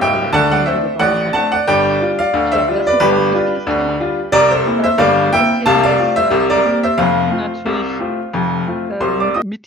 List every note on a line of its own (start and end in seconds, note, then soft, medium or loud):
0.01 0.28 C#1 medium
0.01 0.28 C#2 medium
0.01 0.32 E5 medium
0.01 0.28 G5 loud
0.33 0.61 D2 medium
0.33 0.62 D3 medium
0.33 0.50 F#5 loud
0.33 0.51 A5 loud
0.52 0.66 D5 medium
0.52 0.67 F#5 loud
0.66 0.85 A3 soft
0.66 0.85 C4 soft
0.66 0.85 D4 medium
0.66 0.98 C5 medium
0.66 0.93 E5 medium
0.99 1.28 A1 medium
0.99 1.28 A2 medium
0.99 1.31 D5 medium
0.99 1.26 F#5 loud
1.33 1.52 A3 medium
1.33 1.52 C4 soft
1.33 1.52 D4 medium
1.33 1.50 F#5 medium
1.33 1.51 A5 loud
1.52 1.67 D5 medium
1.52 1.67 F#5 loud
1.67 1.95 G1 medium
1.67 1.96 G2 loud
1.67 2.15 D5 medium
1.67 2.08 G5 loud
2.00 2.19 G3 medium
2.00 2.19 D4 soft
2.00 2.19 F4 medium
2.19 2.50 D5 medium
2.19 2.50 F5 loud
2.34 2.62 D2 medium
2.34 2.62 D3 medium
2.52 2.83 C5 medium
2.52 2.83 E5 loud
2.67 2.85 G3 medium
2.67 2.86 D4 medium
2.67 2.86 F4 medium
2.87 2.98 B4 medium
2.87 3.01 D5 loud
3.00 3.28 G1 medium
3.00 3.28 G2 loud
3.00 4.29 G4 medium
3.00 4.29 B4 loud
3.34 3.52 G3 medium
3.34 3.52 D4 medium
3.34 3.52 F4 medium
3.67 3.95 D2 medium
3.67 3.95 D3 medium
4.00 4.18 G3 medium
4.00 4.18 D4 medium
4.00 4.19 F4 medium
4.32 4.61 C2 medium
4.32 4.61 C3 loud
4.32 4.50 A#4 loud
4.32 4.51 D5 loud
4.51 4.83 A4 medium
4.51 4.82 C5 medium
4.66 4.84 A#3 medium
4.66 4.85 C4 medium
4.66 4.85 E4 medium
4.84 4.98 C5 medium
4.84 4.99 E5 loud
4.98 5.27 G1 loud
4.98 5.27 G2 medium
4.98 5.30 D5 loud
4.98 5.25 F5 loud
5.33 5.51 A#3 medium
5.33 5.51 C4 medium
5.33 5.52 E4 medium
5.33 5.64 E5 medium
5.33 5.59 G5 loud
5.66 5.94 C2 loud
5.66 5.94 C3 loud
5.66 5.82 F5 loud
5.66 5.84 A5 loud
5.84 6.15 D5 medium
5.84 6.10 F5 loud
5.99 6.17 A3 medium
5.99 6.17 C4 medium
5.99 6.18 F4 medium
6.16 6.48 C5 medium
6.16 6.43 E5 loud
6.30 6.60 C2 medium
6.30 6.60 C3 loud
6.50 6.82 A#4 medium
6.50 6.77 D5 loud
6.65 6.84 A#3 medium
6.65 6.84 C4 medium
6.65 6.84 G4 medium
6.83 6.97 C5 medium
6.83 6.99 E5 loud
6.98 7.27 F1 medium
6.98 7.27 F2 medium
6.98 8.96 C5 medium
6.98 8.96 F5 loud
7.31 7.50 A3 soft
7.31 7.50 C4 soft
7.31 7.51 F4 medium
7.66 7.94 C2 medium
7.66 7.94 C3 medium
7.99 8.18 A3 soft
7.99 8.18 C4 soft
7.99 8.19 F4 soft
8.33 8.62 F1 medium
8.33 8.62 F2 medium
8.67 8.85 A3 soft
8.67 8.86 C4 soft
8.67 8.86 F4 medium
9.00 9.29 C2 medium
9.00 9.29 C3 medium
9.00 9.18 C5 medium
9.00 9.19 C6 medium
9.20 9.34 D5 medium
9.20 9.35 D6 medium
9.34 9.42 A3 soft
9.34 9.42 C4 soft
9.34 9.42 F4 medium
9.34 9.42 D#5 medium
9.34 9.42 D#6 medium